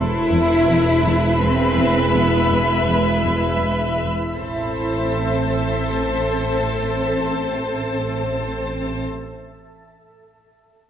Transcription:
Already playing: E1 E2 G#3 E4 B4 C5 E5 A5 B5
0.32 E2
0.68 E2
1.05 E2
1.41 E2 C4
1.77 E2
2.14 E2 B3
2.51 E2
2.87 E2 G#3
3.23 E2
3.59 E2
3.96 E2
4.33 A1 C4 A4 C5 E5 A5

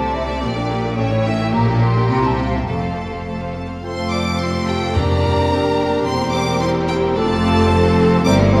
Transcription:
Already playing: C2 C3 D5 A5
0.00 A3 C4 E5
0.14 C4 E4 C5 E5
0.28 A3 C4 E5
0.42 A#1 A#2 A#3 G4 A#4 G5
0.56 D4 A#4 D5
0.70 A#3 G4 A#4
0.84 D4 A#4 D5
0.97 A1 A2 C#4 A4 C#5 E5
1.11 E4 C#5
1.26 C#4 A4 E5
1.39 E4 C#5
1.53 A#1 A#2 A#3 G4 A#4 A#5
1.67 D4 A#4 D5
1.82 A#3 G4 A#4 C6
1.96 D4 A#4 D5
2.09 C2 C3 A#3 G4 G5 A#5
2.24 C4 E4 E5 A5
2.39 A#3 G4 F5 G5
2.53 C4 E4 E5 G5
2.67 F1 F2 A3 A4 F5 A5
2.82 C4 C5 F5
2.97 A3 A4 A5
3.11 C4 C5 F5
3.25 A3 A4 A5
3.41 C4 C5 F5
3.55 A3 A4 A5
3.69 C4 C5 F5
3.83 F1 F2 A3 C4 F4 A4 C5 F5 C6
4.13 D5 D6
4.40 A3 C4 F4 A4 C5 C6
4.68 G4 G5
4.95 F2 A#3 D4 G4 A#4 D5 G5 A#5
5.23 G3
5.51 C4 D4 G4 A#4
5.79 A#3
6.07 E1 E2 A3 A#3 C4 G4 C5 C6
6.34 D5 D6
6.61 G3 A#3 E4 G4 C5 C6
6.88 G4 G5
7.16 F1 F2 A3 D4 F4 A4 D5 F5 A5
7.44 C4
7.71 A3 C4 A4 C5
8.25 G1 G2 G3 A#3 C4 E4 G4 A#4 C5 D5 E5 D6
8.39 A#3 E4 A#4
8.52 G3 C4 G4 A#4 C5 E5 C6

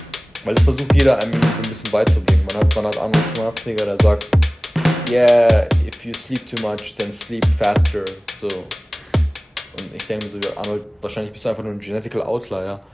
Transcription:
0.14 closed hi-hat
0.35 closed hi-hat
0.57 kick, closed hi-hat
0.78 closed hi-hat
0.90 kick
1.00 closed hi-hat
1.21 closed hi-hat
1.33 snare
1.42 snare, closed hi-hat
1.64 closed hi-hat
1.85 closed hi-hat
2.07 kick, closed hi-hat
2.28 kick, closed hi-hat
2.50 closed hi-hat
2.62 kick
2.71 closed hi-hat
2.92 closed hi-hat
3.14 snare, closed hi-hat
3.35 closed hi-hat
3.57 closed hi-hat
3.78 closed hi-hat
4.00 kick, closed hi-hat
4.21 closed hi-hat
4.33 kick
4.42 closed hi-hat
4.64 closed hi-hat
4.76 snare
4.85 snare, closed hi-hat
5.07 closed hi-hat
5.28 closed hi-hat
5.49 kick, closed hi-hat
5.71 kick, closed hi-hat
5.92 closed hi-hat
6.14 closed hi-hat
6.35 closed hi-hat
6.57 closed hi-hat
6.78 closed hi-hat
7.00 closed hi-hat
7.21 closed hi-hat
7.42 kick, closed hi-hat
7.64 closed hi-hat
7.76 kick
7.85 closed hi-hat
8.07 closed hi-hat
8.28 closed hi-hat
8.50 closed hi-hat
8.71 closed hi-hat
8.93 closed hi-hat
9.14 kick, closed hi-hat
9.35 closed hi-hat
9.57 closed hi-hat
9.78 closed hi-hat
10.00 closed hi-hat
10.21 closed hi-hat
10.42 closed hi-hat
10.64 closed hi-hat

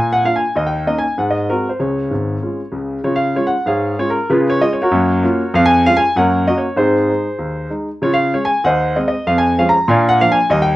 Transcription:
Already playing: A#2 G#5
0.13 F#5
0.24 A#3 D4 F4 F5
0.36 G#5
0.56 D#2 D#5
0.67 G5
0.87 A#3 C#4 D#4 D#5
0.98 G#5
1.18 G#2 F#5
1.30 D#5
1.49 G#3 C4 F#4 A#4
1.69 C5
1.79 C#2 C#3 C#5
2.11 G#1 G#2
2.42 G#3 C#4 F4
2.72 C#2 C#3
3.04 C#3 F4 C#5
3.16 F5
3.35 G#3 C#4 F4 C#5
3.47 F#5
3.66 G#2 G#4 C#5 F5
3.98 G#3 C#4 F4 C#5
4.10 A#4
4.30 C#3 F4 G#4 B4
4.50 C#5
4.60 G#3 C#4 F4 D#5
4.73 C#5
4.82 F#4 A#4 C#5
4.91 F#2 A#3
5.23 A#3 C#4 F4
5.54 F2 F5
5.66 G#5
5.85 G#3 C#4 F4 F5
5.97 G#5
6.16 F#2 A#3 A#4 C#5 F#5
6.47 A#3 C#4 F#4 D#5
6.58 C#5
6.76 G#2 C4 D#4 G#4 C5
7.09 G#3 D#4
7.39 D#2
7.70 G#3 D#4
8.02 C#3 F4 C#5
8.14 F5
8.34 G#3 C#4 C#5
8.45 G#5
8.64 D#2 C5 D#5 F#5
8.96 G#3 C4 D#5
9.08 D#5
9.27 F2 F5
9.38 G#5
9.58 F3 G#3 C#4 F5
9.69 A#5
9.88 A#2 D4 D5 F5 G#5
10.09 F#5
10.20 F3 A#3 D4 F5
10.32 G#5
10.50 D#2 G3 D#5
10.62 G5

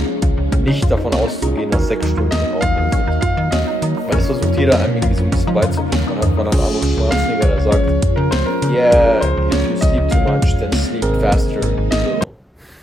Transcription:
Already playing: F3 G#3 C#4 D#4 F4 G#4
0.22 C#2 F4, kick, closed hi-hat
0.37 C#2
0.52 C#2 C#4, kick, closed hi-hat
0.67 C#3 D#4
0.82 C#2 F4, kick, closed hi-hat, mid tom
0.97 D#4
1.12 C2 C#4, snare, closed hi-hat
1.27 D#4
1.42 C2 C#4 D#4 F4 G#4, closed hi-hat
1.57 D#4
1.72 D#2 F#3 A#3 C#4 D#4 F#4 A#4, kick, closed hi-hat
2.02 D#2 D#4, closed hi-hat
2.17 D#2 F4
2.31 D#2 D#4 D#5, snare, closed hi-hat
2.61 D#2 F4 F5, kick, closed hi-hat
2.77 D#2
2.92 C#4, kick, closed hi-hat
3.07 D#2 D#4
3.21 F4 F5, kick, closed hi-hat, mid tom
3.37 D#3 D#4
3.51 D#2 C#4 D#4 F#4 C#5 D#5, snare, closed hi-hat
3.67 D#4
3.82 D#3 D#4, closed hi-hat
3.97 D#4
4.11 F2 C#3 F3 C#4 F4 A#4 C#5, kick, closed hi-hat
4.42 F2 D#4, closed hi-hat
4.57 F2 F4
4.72 F2 D#4, snare, closed hi-hat
4.87 mid tom
5.02 F2 F4, kick, closed hi-hat
5.17 F2
5.32 F2 C#4, kick, closed hi-hat
5.47 F3 D#4
5.62 F2 F4, closed hi-hat, mid tom
5.77 D#4
5.92 D#2 C#4, snare, closed hi-hat
6.07 D#4
6.22 D#2 D#4, closed hi-hat, mid tom
6.37 D#4
6.52 C#2 F3 G#3 C#4 F4 G#4, kick, closed hi-hat, crash
6.82 C#2, closed hi-hat
6.97 C#2
7.11 C#2 F5, snare, closed hi-hat
7.41 C#2 C#5, kick, closed hi-hat
7.57 C#2
7.71 C#5, kick, closed hi-hat
7.87 C#2
8.02 kick, closed hi-hat, mid tom
8.16 C#3 A#4
8.31 C#2 C5, snare, closed hi-hat
8.46 A#4
8.62 C#3, closed hi-hat
8.91 C#2 C#4 F4 G#4 A#4, kick, closed hi-hat
9.21 C#2 C5, closed hi-hat
9.37 C#2
9.51 C#2 C#5, snare, closed hi-hat
9.81 C#2 D#5, kick, closed hi-hat
9.97 C#2
10.11 C#2 F5, kick, closed hi-hat
10.27 C#3
10.42 C#2, kick, closed hi-hat, mid tom
10.72 C#2, snare, closed hi-hat
11.02 G#1 C3 D#3 A#3 C4 D#4 G#4 A#4, closed hi-hat
11.32 kick, closed hi-hat
11.62 G#1, closed hi-hat
11.77 G#1
11.91 G#1 D#5, snare, closed hi-hat

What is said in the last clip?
nicht davon auszugehen, dass sechs Stunden in Ordnung sind. Weil das versucht jeder einem irgendwie so ein bisschen beizubringen. Man hat, man hat Arnold Schwarzenegger, der sagt, yeah, if you sleep too much, then sleep faster. So.